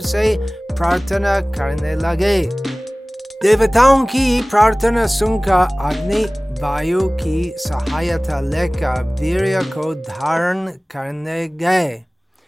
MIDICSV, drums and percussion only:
0, 0, Header, 1, 2, 480
1, 0, Start_track
1, 0, Tempo, 434783
1, 47, Time_signature, 4, 2, 24, 8
1, 11505, End_track
2, 0, Start_track
2, 0, Title_t, "Drums"
2, 47, Note_on_c, 9, 42, 71
2, 158, Note_off_c, 9, 42, 0
2, 290, Note_on_c, 9, 42, 74
2, 401, Note_off_c, 9, 42, 0
2, 528, Note_on_c, 9, 42, 74
2, 638, Note_off_c, 9, 42, 0
2, 768, Note_on_c, 9, 42, 46
2, 848, Note_off_c, 9, 42, 0
2, 848, Note_on_c, 9, 42, 62
2, 927, Note_off_c, 9, 42, 0
2, 927, Note_on_c, 9, 42, 75
2, 1003, Note_off_c, 9, 42, 0
2, 1003, Note_on_c, 9, 42, 76
2, 1008, Note_on_c, 9, 38, 102
2, 1113, Note_off_c, 9, 42, 0
2, 1118, Note_off_c, 9, 38, 0
2, 1249, Note_on_c, 9, 42, 77
2, 1359, Note_off_c, 9, 42, 0
2, 1485, Note_on_c, 9, 42, 74
2, 1595, Note_off_c, 9, 42, 0
2, 1726, Note_on_c, 9, 42, 79
2, 1837, Note_off_c, 9, 42, 0
2, 1967, Note_on_c, 9, 42, 71
2, 2078, Note_off_c, 9, 42, 0
2, 2210, Note_on_c, 9, 42, 76
2, 2321, Note_off_c, 9, 42, 0
2, 2448, Note_on_c, 9, 42, 75
2, 2559, Note_off_c, 9, 42, 0
2, 2686, Note_on_c, 9, 46, 56
2, 2688, Note_on_c, 9, 42, 66
2, 2768, Note_off_c, 9, 42, 0
2, 2768, Note_on_c, 9, 42, 64
2, 2796, Note_off_c, 9, 46, 0
2, 2848, Note_off_c, 9, 42, 0
2, 2848, Note_on_c, 9, 42, 64
2, 2923, Note_off_c, 9, 42, 0
2, 2923, Note_on_c, 9, 42, 75
2, 2928, Note_on_c, 9, 38, 103
2, 3033, Note_off_c, 9, 42, 0
2, 3038, Note_off_c, 9, 38, 0
2, 3168, Note_on_c, 9, 42, 74
2, 3279, Note_off_c, 9, 42, 0
2, 3407, Note_on_c, 9, 42, 47
2, 3467, Note_off_c, 9, 42, 0
2, 3467, Note_on_c, 9, 42, 56
2, 3527, Note_off_c, 9, 42, 0
2, 3527, Note_on_c, 9, 42, 70
2, 3587, Note_off_c, 9, 42, 0
2, 3587, Note_on_c, 9, 42, 81
2, 3646, Note_off_c, 9, 42, 0
2, 3646, Note_on_c, 9, 42, 85
2, 3756, Note_off_c, 9, 42, 0
2, 3767, Note_on_c, 9, 37, 65
2, 3878, Note_off_c, 9, 37, 0
2, 3887, Note_on_c, 9, 42, 70
2, 3998, Note_off_c, 9, 42, 0
2, 4130, Note_on_c, 9, 42, 73
2, 4241, Note_off_c, 9, 42, 0
2, 4369, Note_on_c, 9, 42, 74
2, 4479, Note_off_c, 9, 42, 0
2, 4609, Note_on_c, 9, 42, 47
2, 4689, Note_off_c, 9, 42, 0
2, 4689, Note_on_c, 9, 42, 64
2, 4768, Note_off_c, 9, 42, 0
2, 4768, Note_on_c, 9, 42, 74
2, 4844, Note_off_c, 9, 42, 0
2, 4844, Note_on_c, 9, 42, 75
2, 4849, Note_on_c, 9, 38, 103
2, 4954, Note_off_c, 9, 42, 0
2, 4960, Note_off_c, 9, 38, 0
2, 5090, Note_on_c, 9, 42, 75
2, 5200, Note_off_c, 9, 42, 0
2, 5327, Note_on_c, 9, 42, 76
2, 5437, Note_off_c, 9, 42, 0
2, 5566, Note_on_c, 9, 42, 80
2, 5677, Note_off_c, 9, 42, 0
2, 5807, Note_on_c, 9, 42, 71
2, 5918, Note_off_c, 9, 42, 0
2, 6050, Note_on_c, 9, 42, 76
2, 6161, Note_off_c, 9, 42, 0
2, 6289, Note_on_c, 9, 42, 74
2, 6399, Note_off_c, 9, 42, 0
2, 6525, Note_on_c, 9, 46, 58
2, 6527, Note_on_c, 9, 38, 99
2, 6636, Note_off_c, 9, 46, 0
2, 6637, Note_off_c, 9, 38, 0
2, 6768, Note_on_c, 9, 38, 102
2, 6768, Note_on_c, 9, 42, 65
2, 6848, Note_off_c, 9, 42, 0
2, 6848, Note_on_c, 9, 42, 65
2, 6878, Note_off_c, 9, 38, 0
2, 6888, Note_on_c, 9, 37, 90
2, 6928, Note_off_c, 9, 42, 0
2, 6928, Note_on_c, 9, 42, 67
2, 6999, Note_off_c, 9, 37, 0
2, 7010, Note_off_c, 9, 42, 0
2, 7010, Note_on_c, 9, 42, 73
2, 7120, Note_off_c, 9, 42, 0
2, 7246, Note_on_c, 9, 42, 74
2, 7357, Note_off_c, 9, 42, 0
2, 7487, Note_on_c, 9, 42, 85
2, 7597, Note_off_c, 9, 42, 0
2, 7728, Note_on_c, 9, 42, 73
2, 7838, Note_off_c, 9, 42, 0
2, 7971, Note_on_c, 9, 42, 73
2, 8081, Note_off_c, 9, 42, 0
2, 8208, Note_on_c, 9, 42, 76
2, 8319, Note_off_c, 9, 42, 0
2, 8448, Note_on_c, 9, 42, 46
2, 8528, Note_off_c, 9, 42, 0
2, 8528, Note_on_c, 9, 42, 62
2, 8608, Note_off_c, 9, 42, 0
2, 8608, Note_on_c, 9, 42, 75
2, 8683, Note_off_c, 9, 42, 0
2, 8683, Note_on_c, 9, 42, 75
2, 8689, Note_on_c, 9, 38, 104
2, 8794, Note_off_c, 9, 42, 0
2, 8799, Note_off_c, 9, 38, 0
2, 8929, Note_on_c, 9, 42, 76
2, 9040, Note_off_c, 9, 42, 0
2, 9166, Note_on_c, 9, 42, 75
2, 9276, Note_off_c, 9, 42, 0
2, 9406, Note_on_c, 9, 42, 75
2, 9516, Note_off_c, 9, 42, 0
2, 9647, Note_on_c, 9, 42, 69
2, 9758, Note_off_c, 9, 42, 0
2, 9890, Note_on_c, 9, 42, 73
2, 10000, Note_off_c, 9, 42, 0
2, 10128, Note_on_c, 9, 42, 76
2, 10238, Note_off_c, 9, 42, 0
2, 10365, Note_on_c, 9, 46, 57
2, 10367, Note_on_c, 9, 42, 63
2, 10447, Note_off_c, 9, 42, 0
2, 10447, Note_on_c, 9, 42, 64
2, 10476, Note_off_c, 9, 46, 0
2, 10527, Note_off_c, 9, 42, 0
2, 10527, Note_on_c, 9, 42, 64
2, 10602, Note_off_c, 9, 42, 0
2, 10602, Note_on_c, 9, 42, 76
2, 10608, Note_on_c, 9, 38, 100
2, 10713, Note_off_c, 9, 42, 0
2, 10718, Note_off_c, 9, 38, 0
2, 10848, Note_on_c, 9, 42, 71
2, 10959, Note_off_c, 9, 42, 0
2, 11087, Note_on_c, 9, 42, 46
2, 11147, Note_off_c, 9, 42, 0
2, 11147, Note_on_c, 9, 42, 58
2, 11206, Note_off_c, 9, 42, 0
2, 11206, Note_on_c, 9, 42, 68
2, 11267, Note_off_c, 9, 42, 0
2, 11267, Note_on_c, 9, 42, 78
2, 11326, Note_off_c, 9, 42, 0
2, 11326, Note_on_c, 9, 42, 85
2, 11436, Note_off_c, 9, 42, 0
2, 11446, Note_on_c, 9, 37, 68
2, 11505, Note_off_c, 9, 37, 0
2, 11505, End_track
0, 0, End_of_file